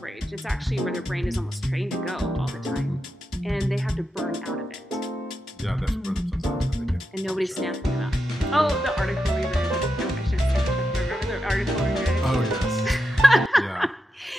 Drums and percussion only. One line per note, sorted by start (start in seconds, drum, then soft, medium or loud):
0.21 closed hi-hat soft
0.38 closed hi-hat soft
0.49 closed hi-hat soft
0.78 closed hi-hat soft
0.94 closed hi-hat soft
1.05 closed hi-hat soft
1.34 closed hi-hat soft
1.52 closed hi-hat soft
1.63 closed hi-hat soft
1.91 closed hi-hat soft
2.08 closed hi-hat soft
2.19 closed hi-hat soft
2.47 closed hi-hat soft
2.65 closed hi-hat soft
2.76 closed hi-hat soft
3.04 closed hi-hat soft
3.21 closed hi-hat soft
3.32 closed hi-hat soft
3.60 closed hi-hat soft
3.77 closed hi-hat soft
3.89 closed hi-hat soft
4.17 closed hi-hat soft
4.34 closed hi-hat soft
4.46 closed hi-hat soft
4.74 closed hi-hat soft
4.91 closed hi-hat soft
5.02 closed hi-hat soft
5.31 closed hi-hat soft
5.47 closed hi-hat soft
5.59 closed hi-hat soft
5.87 closed hi-hat soft
6.04 closed hi-hat soft
6.16 closed hi-hat soft
6.43 closed hi-hat soft
6.61 closed hi-hat soft
6.72 closed hi-hat soft
7.00 closed hi-hat soft
7.17 closed hi-hat soft
7.28 closed hi-hat soft
7.56 closed hi-hat soft
7.74 closed hi-hat soft
7.85 kick soft
7.85 ride medium
8.13 kick soft
8.13 hi-hat pedal medium
8.13 ride medium
8.29 snare soft
8.29 ride soft
8.41 kick soft
8.41 ride medium
8.69 kick soft
8.69 hi-hat pedal medium
8.69 ride medium
8.86 ride soft
8.97 kick soft
8.97 ride medium
9.25 kick soft
9.25 hi-hat pedal medium
9.25 ride medium
9.43 ride soft
9.53 kick soft
9.53 ride medium
9.63 snare soft
9.72 snare medium
9.82 kick soft
9.82 hi-hat pedal medium
9.82 ride medium
9.99 snare soft
9.99 ride soft
10.09 kick soft
10.09 ride medium
10.27 kick medium
10.39 hi-hat pedal medium
10.39 ride medium
10.48 snare soft
10.55 snare medium
10.55 ride medium
10.66 kick soft
10.66 ride medium
10.94 kick soft
10.94 hi-hat pedal medium
10.94 ride medium
11.22 kick soft
11.22 ride medium
11.50 kick soft
11.50 hi-hat pedal medium
11.50 ride medium
11.67 snare soft
11.67 ride medium
11.78 kick soft
11.78 ride medium
11.95 snare medium
12.06 kick soft
12.06 hi-hat pedal soft
12.06 ride medium
12.16 snare soft
12.23 snare soft
12.23 ride soft
12.34 kick soft
12.34 ride medium
12.43 snare soft
12.51 snare soft
12.51 ride medium
12.61 kick soft
12.61 hi-hat pedal soft
12.61 ride medium
12.78 ride soft
12.90 kick soft
12.90 ride medium
13.18 kick soft
13.18 hi-hat pedal medium
13.18 ride medium